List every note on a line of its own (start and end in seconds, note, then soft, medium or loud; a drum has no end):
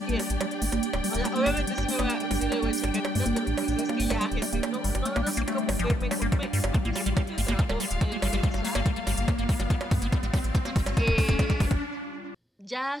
0.00 12.35 G3 medium
0.00 5.92 D4 medium
0.00 11.81 G4 medium
0.00 11.81 D5 medium
0.00 6.50 G5 medium
0.00 0.40 A5 medium
0.00 riser medium
0.09 0.16 A1 medium
0.09 0.31 A#3 medium
0.09 closed hi-hat soft
0.19 open hi-hat loud
0.19 high bongo soft
0.30 0.37 A1 medium
0.30 0.33 G3 medium
0.30 closed hi-hat medium
0.41 0.46 G3 medium
0.41 closed hi-hat medium
0.41 high bongo medium
0.51 closed hi-hat soft
0.62 0.69 G1 medium
0.62 0.65 A3 medium
0.62 open hi-hat loud
0.72 0.79 G1 medium
0.72 0.95 A#3 medium
0.72 closed hi-hat medium
0.72 high bongo soft
0.83 closed hi-hat medium
0.93 1.01 D1 medium
0.93 0.97 G3 medium
0.93 closed hi-hat soft
0.93 high bongo medium
1.04 1.09 G3 medium
1.04 open hi-hat loud
1.15 1.22 D1 medium
1.15 closed hi-hat medium
1.25 1.28 A3 medium
1.25 closed hi-hat medium
1.25 high bongo soft
1.36 1.58 A#3 medium
1.36 closed hi-hat soft
1.46 1.53 G1 medium
1.46 open hi-hat loud
1.46 high bongo medium
1.57 1.64 G1 medium
1.57 1.60 G3 medium
1.57 closed hi-hat medium
1.67 1.73 G3 medium
1.67 closed hi-hat medium
1.78 1.85 G1 medium
1.78 closed hi-hat soft
1.78 high bongo soft
1.88 1.92 A3 medium
1.88 open hi-hat loud
1.99 2.06 G1 medium
1.99 2.22 A#3 medium
1.99 closed hi-hat medium
1.99 high bongo medium
2.10 closed hi-hat medium
2.20 2.23 G3 medium
2.20 closed hi-hat soft
2.31 2.38 G1 medium
2.31 2.36 G3 medium
2.31 open hi-hat loud
2.31 high bongo soft
2.41 2.49 G1 medium
2.41 closed hi-hat medium
2.52 2.55 A3 medium
2.52 closed hi-hat soft
2.52 high bongo medium
2.62 2.70 G1 medium
2.62 2.85 A#3 medium
2.62 closed hi-hat soft
2.73 open hi-hat loud
2.84 2.91 G1 medium
2.84 2.87 G3 medium
2.84 closed hi-hat medium
2.84 high bongo soft
2.94 2.99 G3 medium
2.94 closed hi-hat medium
3.05 closed hi-hat soft
3.05 high bongo medium
3.15 3.22 G2 medium
3.15 3.18 A3 medium
3.15 open hi-hat loud
3.26 3.33 G1 medium
3.26 3.48 A#3 medium
3.26 closed hi-hat medium
3.36 closed hi-hat medium
3.36 high bongo soft
3.47 3.54 A1 medium
3.47 3.50 G3 medium
3.47 closed hi-hat soft
3.57 3.63 G3 medium
3.57 open hi-hat loud
3.57 high bongo medium
3.68 3.75 A1 medium
3.68 closed hi-hat soft
3.79 3.82 A3 medium
3.79 closed hi-hat medium
3.89 4.12 A#3 medium
3.89 closed hi-hat soft
3.89 high bongo soft
4.00 4.07 G1 medium
4.00 open hi-hat loud
4.10 4.18 G1 medium
4.10 4.14 G3 medium
4.10 closed hi-hat medium
4.10 high bongo medium
4.21 4.26 G3 medium
4.21 closed hi-hat medium
4.31 4.39 D1 medium
4.31 closed hi-hat soft
4.42 4.45 A3 medium
4.42 open hi-hat loud
4.42 high bongo soft
4.53 4.60 D1 medium
4.53 4.75 A#3 medium
4.53 closed hi-hat soft
4.63 closed hi-hat soft
4.63 high bongo medium
4.74 4.77 G3 medium
4.74 closed hi-hat soft
4.84 4.91 G1 loud
4.84 4.90 G3 medium
4.84 open hi-hat loud
4.95 5.02 G1 medium
4.95 closed hi-hat soft
4.95 high bongo soft
5.05 5.09 A3 medium
5.05 closed hi-hat medium
5.16 5.23 A#1 medium
5.16 5.21 A#3 medium
5.16 closed hi-hat soft
5.16 high bongo medium
5.27 5.30 G3 medium
5.27 open hi-hat loud
5.37 5.44 A#1 medium
5.37 5.42 A#3 loud
5.37 closed hi-hat soft
5.48 5.70 A3 medium
5.48 closed hi-hat medium
5.48 high bongo soft
5.58 closed hi-hat soft
5.69 5.76 G1 loud
5.69 5.74 F3 medium
5.69 open hi-hat loud
5.69 high bongo medium
5.79 5.87 G1 medium
5.79 5.87 F3 loud
5.79 closed hi-hat soft
5.90 5.95 G3 medium
5.90 12.35 F4 medium
5.90 kick loud
5.90 closed hi-hat medium
5.90 high bongo soft
6.00 6.08 G1 medium
6.00 closed hi-hat soft
6.11 6.14 A3 medium
6.11 open hi-hat loud
6.11 high bongo medium
6.22 6.29 G1 medium
6.22 6.27 A#3 medium
6.22 closed hi-hat soft
6.32 6.37 G3 medium
6.32 kick loud
6.32 closed hi-hat medium
6.37 11.81 F5 medium
6.43 6.46 G3 medium
6.43 closed hi-hat soft
6.43 high bongo soft
6.53 6.60 G2 loud
6.53 6.59 G3 medium
6.53 open hi-hat loud
6.64 6.71 G1 medium
6.64 closed hi-hat medium
6.64 high bongo medium
6.74 6.78 A3 medium
6.74 kick loud
6.74 closed hi-hat medium
6.85 6.92 A1 medium
6.85 6.90 A#3 medium
6.85 closed hi-hat soft
6.95 7.01 G3 medium
6.95 open hi-hat loud
6.95 high bongo soft
7.06 7.13 A1 medium
7.06 7.09 G3 medium
7.06 closed hi-hat soft
7.17 7.22 G3 medium
7.17 kick loud
7.17 closed hi-hat medium
7.17 high bongo medium
7.27 closed hi-hat soft
7.38 7.45 G1 medium
7.38 7.41 A3 medium
7.38 open hi-hat loud
7.48 7.56 G1 medium
7.48 7.54 A#3 medium
7.48 closed hi-hat medium
7.48 high bongo soft
7.59 7.64 G3 medium
7.59 kick loud
7.59 closed hi-hat medium
7.69 7.77 D1 medium
7.69 7.73 G3 medium
7.69 closed hi-hat soft
7.69 high bongo medium
7.80 7.85 G3 medium
7.80 open hi-hat loud
7.91 7.98 D1 medium
7.91 closed hi-hat medium
8.01 8.04 A3 medium
8.01 kick loud
8.01 closed hi-hat medium
8.01 high bongo soft
8.12 8.17 A#3 medium
8.12 closed hi-hat soft
8.22 8.29 G1 loud
8.22 8.28 G3 medium
8.22 open hi-hat loud
8.22 high bongo medium
8.33 8.40 G1 medium
8.33 8.36 G3 medium
8.33 closed hi-hat medium
8.43 8.49 G3 medium
8.43 kick loud
8.43 closed hi-hat medium
8.54 8.61 G1 medium
8.54 closed hi-hat soft
8.54 high bongo soft
8.65 8.68 A3 medium
8.65 open hi-hat loud
8.75 8.82 G1 medium
8.75 8.80 A#3 medium
8.75 closed hi-hat medium
8.75 high bongo medium
8.86 8.91 G3 medium
8.86 kick loud
8.86 closed hi-hat medium
8.96 8.99 G3 medium
8.96 closed hi-hat soft
9.07 9.14 G1 loud
9.07 9.12 G3 medium
9.07 open hi-hat loud
9.07 high bongo soft
9.17 9.25 G1 medium
9.17 closed hi-hat medium
9.28 9.31 A3 medium
9.28 kick loud
9.28 closed hi-hat medium
9.28 high bongo medium
9.38 9.46 G1 medium
9.38 9.44 A#3 medium
9.38 closed hi-hat soft
9.49 9.54 G3 medium
9.49 kick loud
9.49 open hi-hat loud
9.60 9.67 G1 medium
9.60 9.63 G3 medium
9.60 closed hi-hat medium
9.60 high bongo soft
9.70 9.76 G3 medium
9.70 kick loud
9.70 closed hi-hat medium
9.81 closed hi-hat soft
9.81 high bongo medium
9.91 9.98 G2 loud
9.91 9.95 A3 medium
9.91 kick loud
9.91 open hi-hat loud
10.02 10.09 G1 medium
10.02 10.07 A#3 medium
10.02 closed hi-hat medium
10.12 10.18 G3 medium
10.12 kick loud
10.12 closed hi-hat medium
10.12 high bongo soft
10.23 10.30 A1 medium
10.23 10.26 G3 medium
10.23 closed hi-hat soft
10.34 10.39 G3 medium
10.34 kick loud
10.34 open hi-hat loud
10.34 high bongo medium
10.44 10.51 A1 medium
10.44 closed hi-hat medium
10.55 10.58 A3 medium
10.55 kick loud
10.55 closed hi-hat medium
10.65 10.71 A#3 medium
10.65 closed hi-hat soft
10.65 high bongo soft
10.76 10.83 G1 medium
10.76 10.81 G3 medium
10.76 kick loud
10.76 open hi-hat loud
10.86 10.94 G1 medium
10.86 10.90 G3 medium
10.86 closed hi-hat medium
10.86 high bongo medium
10.97 11.02 G3 medium
10.97 kick loud
10.97 closed hi-hat medium
11.08 11.15 D1 medium
11.08 kick medium
11.08 closed hi-hat soft
11.18 11.21 A3 medium
11.18 kick loud
11.18 open hi-hat loud
11.18 high bongo soft
11.29 11.36 D1 medium
11.29 11.34 A#3 medium
11.29 kick loud
11.29 closed hi-hat medium
11.39 11.45 G3 medium
11.39 kick loud
11.39 closed hi-hat medium
11.39 high bongo medium
11.50 11.53 G3 medium
11.50 kick medium
11.50 closed hi-hat soft
11.60 11.68 G1 medium
11.60 11.66 G3 medium
11.60 kick loud
11.60 open hi-hat loud
11.71 11.78 G1 medium
11.71 kick medium
11.71 closed hi-hat medium
11.71 high bongo soft